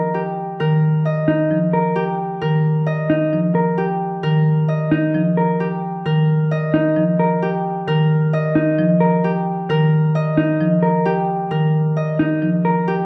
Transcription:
Already playing: harp G4 A#4 D#5, clean electric guitar A#4
0.14 harp G4
0.60 marimba D#3, harp A#4
1.05 harp D#5
1.28 clean electric guitar D#4
1.51 marimba F3
1.73 clean electric guitar A#4
1.96 harp G4
2.41 marimba D#3, harp A#4
2.87 harp D#5
3.10 clean electric guitar D#4
3.33 marimba F3
3.55 clean electric guitar A#4
3.78 harp G4
4.23 marimba D#3, harp A#4
4.68 harp D#5
4.91 clean electric guitar D#4
5.14 marimba F3
5.37 clean electric guitar A#4
5.60 harp G4
6.06 marimba D#3, harp A#4
6.51 harp D#5
6.74 clean electric guitar D#4
6.96 marimba F3
7.19 clean electric guitar A#4
7.42 harp G4
7.88 marimba D#3, harp A#4
8.33 harp D#5
8.55 clean electric guitar D#4
8.79 marimba F3
9.00 clean electric guitar A#4
9.24 harp G4
9.69 marimba D#3, harp A#4
10.15 harp D#5
10.37 clean electric guitar D#4
10.61 marimba F3
10.83 clean electric guitar A#4
11.05 harp G4
11.51 marimba D#3, harp A#4
11.97 harp D#5
12.19 clean electric guitar D#4
12.42 marimba F3
12.65 clean electric guitar A#4
12.88 harp G4

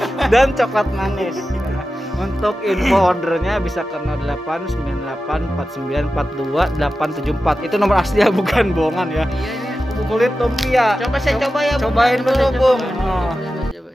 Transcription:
Already playing: supersaw synth C3 C4 D#4 F4 D5
0.22 detuned saw bass C2
0.38 detuned saw bass G1
0.86 detuned saw bass C2
1.02 detuned saw bass C2
1.49 detuned saw bass C2
1.65 detuned saw bass C2
2.13 detuned saw bass C2
2.29 detuned saw bass C2
2.45 supersaw synth A#4
2.77 detuned saw bass A#1
2.93 detuned saw bass F2
3.41 detuned saw bass A#1
3.57 detuned saw bass A#1
4.05 detuned saw bass A#1
4.21 detuned saw bass A#1
4.69 detuned saw bass A#1
4.85 detuned saw bass A#1
5.01 supersaw synth G#4
5.33 detuned saw bass A#1
5.48 detuned saw bass F2
5.96 detuned saw bass A#1
6.12 detuned saw bass A#1
6.60 detuned saw bass A#1
6.76 detuned saw bass A#1
7.24 detuned saw bass A#1
7.40 detuned saw bass A#1
7.56 supersaw synth C3 C4 D#4 D5 G5
7.88 detuned saw bass C2
8.04 detuned saw bass G1
8.52 detuned saw bass C2
8.68 detuned saw bass C2
9.16 detuned saw bass C2
9.31 detuned saw bass C2
9.79 detuned saw bass C2
9.95 detuned saw bass C2
10.43 detuned saw bass C2
10.59 detuned saw bass G1
11.07 detuned saw bass C2
11.23 detuned saw bass C2
11.71 detuned saw bass C2
11.87 detuned saw bass C2
12.35 detuned saw bass C2
12.51 detuned saw bass C2
12.66 supersaw synth D#3 A#3 G4 D#5 A#5
12.98 detuned saw bass D#1
13.14 detuned saw bass A#1
13.62 detuned saw bass D#1

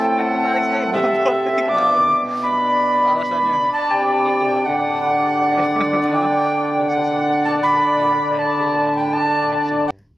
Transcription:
Already playing: trombone A2, bassoon C4, cornet A4
0.00 recorder G5
0.18 recorder F#5
0.92 trombone C3, bassoon C4, cornet A4, recorder E5
1.67 trombone B2, bassoon D4, cornet D5, recorder D6
2.42 bassoon D4, cornet D5, recorder B5
3.16 bassoon D4, cornet D5, recorder B5
3.73 recorder A5
3.91 trombone C3, recorder G5
4.65 trombone D3, bassoon D4, cornet D5, recorder F#5
6.13 recorder G5
6.88 bassoon D4, cornet D5, recorder F#5
7.45 recorder A5
7.63 trombone D3, recorder B5
8.38 bassoon D4, cornet D5, recorder A5
8.95 recorder G5
9.13 bassoon D4, cornet D5, recorder A5

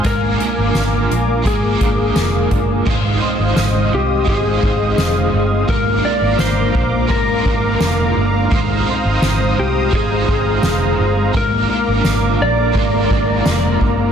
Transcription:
Already playing: clean electric guitar G#3 C4, analog synth pad F5 G#5
0.04 fingered electric bass G#1, overdriven electric guitar G#3 D4 F4 A#4, clean electric guitar G#3, analog synth pad A#4 D6, electric slide guitar A#4, kick, closed hi-hat
0.22 clean electric guitar A#3
0.39 clean electric guitar D4, overdriven electric guitar F4 A#4, closed hi-hat
0.44 overdriven electric guitar D4
0.58 fingered electric bass G#1, clean electric guitar A#3
0.75 fingered electric bass G#1, clean electric guitar D4, snare, closed hi-hat, tambourine
0.92 clean electric guitar A#3
1.10 fingered electric bass A#1, clean electric guitar D4, closed hi-hat
1.28 clean electric guitar A#3
1.42 fingered electric bass G#1, overdriven electric guitar G#3, clean electric guitar G#3, kick, closed hi-hat
1.47 overdriven electric guitar D4 F4, electric slide guitar G#4
1.53 overdriven electric guitar A#4
1.63 clean electric guitar A#3
1.81 fingered electric bass G#1, clean electric guitar D4, kick, closed hi-hat
1.98 clean electric guitar A#3
2.16 fingered electric bass F1, clean electric guitar D4, snare, closed hi-hat, tambourine
2.34 clean electric guitar A#3
2.51 fingered electric bass G1, clean electric guitar D4, kick, closed hi-hat
2.69 clean electric guitar A#3
2.85 fingered electric bass G#1, clean electric guitar G#2, overdriven electric guitar G#3 D#4 F4 C5, analog synth pad C5 D#5 F5 D#6, kick, crash
3.04 clean electric guitar G#3
3.20 clean electric guitar C4, overdriven electric guitar F4 C5, ride
3.25 overdriven electric guitar D#4
3.39 fingered electric bass G#1, clean electric guitar G#3
3.56 fingered electric bass G#1, clean electric guitar C4, snare, ride, tambourine
3.74 clean electric guitar G#3
3.92 fingered electric bass C2, clean electric guitar C4, electric slide guitar G4
4.11 clean electric guitar G#3
4.24 fingered electric bass G#1, overdriven electric guitar G#3 D#4, kick, ride
4.29 overdriven electric guitar F4, electric slide guitar G#4
4.35 overdriven electric guitar C5
4.46 clean electric guitar G#3
4.63 fingered electric bass G#1, clean electric guitar C4, kick, ride
4.81 clean electric guitar G#3
4.97 fingered electric bass F1, clean electric guitar C4, snare, tambourine
5.17 clean electric guitar G#3
5.33 fingered electric bass G1, clean electric guitar C4, ride
5.52 clean electric guitar G#3
5.68 fingered electric bass G#1, overdriven electric guitar G#3 D4 F4 A#4, clean electric guitar G#3, analog synth pad A#4 A#5 D6, electric slide guitar A#4, kick, ride
5.87 clean electric guitar A#3
6.02 clean electric guitar D4, overdriven electric guitar F4 A#4, electric slide guitar D5, ride
6.08 overdriven electric guitar D4
6.21 fingered electric bass G#1, clean electric guitar A#3
6.39 fingered electric bass G#1, electric slide guitar C5, snare, tambourine
6.57 clean electric guitar A#3
6.75 fingered electric bass A#1, clean electric guitar D4, kick
6.93 clean electric guitar A#3
7.07 fingered electric bass G#1, overdriven electric guitar G#3, clean electric guitar G#3, electric slide guitar A#4, kick
7.11 overdriven electric guitar D4 F4
7.18 overdriven electric guitar A#4
7.28 clean electric guitar A#3
7.45 fingered electric bass G#1, clean electric guitar D4, kick, ride
7.63 clean electric guitar A#3
7.80 fingered electric bass F1, clean electric guitar D4, snare, ride, tambourine
7.99 clean electric guitar A#3
8.16 fingered electric bass G1, clean electric guitar D4, ride
8.34 clean electric guitar A#3
8.50 fingered electric bass G#1, clean electric guitar G#2, overdriven electric guitar G#3 D#4 F4 C5, analog synth pad C5 D#6, kick, ride
8.69 clean electric guitar G#3
8.86 clean electric guitar C4, overdriven electric guitar F4 C5, ride
8.90 overdriven electric guitar D#4
9.05 fingered electric bass G#1, clean electric guitar G#3
9.22 fingered electric bass G#1, clean electric guitar C4, snare, ride, tambourine
9.40 clean electric guitar G#3
9.58 fingered electric bass C2, clean electric guitar C4, electric slide guitar G4, ride
9.75 clean electric guitar G#3
9.90 fingered electric bass G#1, overdriven electric guitar G#3, kick, ride
9.94 overdriven electric guitar D#4 F4, electric slide guitar G#4
10.00 overdriven electric guitar C5
10.10 clean electric guitar G#3
10.28 fingered electric bass G#1, clean electric guitar C4, kick, ride
10.46 clean electric guitar G#3
10.63 fingered electric bass F1, clean electric guitar C4, snare, ride, tambourine
10.80 clean electric guitar G#3
10.98 fingered electric bass G1, clean electric guitar C4, ride
11.16 clean electric guitar G#3
11.33 fingered electric bass G#1, overdriven electric guitar G#3 D4 F4 A#4, clean electric guitar G#3, analog synth pad A#4 D6, electric slide guitar A#4, kick
11.51 clean electric guitar A#3
11.68 clean electric guitar D4, overdriven electric guitar F4 A#4, ride
11.74 overdriven electric guitar D4
11.87 fingered electric bass G#1, clean electric guitar A#3
12.04 fingered electric bass G#1, clean electric guitar D4, snare, tambourine
12.22 clean electric guitar A#3
12.40 fingered electric bass A#1, clean electric guitar D4, electric slide guitar D5, ride
12.57 clean electric guitar A#3
12.72 fingered electric bass G#1, overdriven electric guitar G#3, clean electric guitar G#3, kick, ride
12.77 overdriven electric guitar D4 F4
12.83 overdriven electric guitar A#4
12.93 clean electric guitar A#3
13.10 fingered electric bass G#1, clean electric guitar D4, kick, ride
13.28 clean electric guitar A#3
13.45 fingered electric bass F1, clean electric guitar D4, snare, ride, tambourine
13.64 clean electric guitar A#3
13.81 fingered electric bass G1, clean electric guitar D4, kick, ride
13.98 clean electric guitar A#3

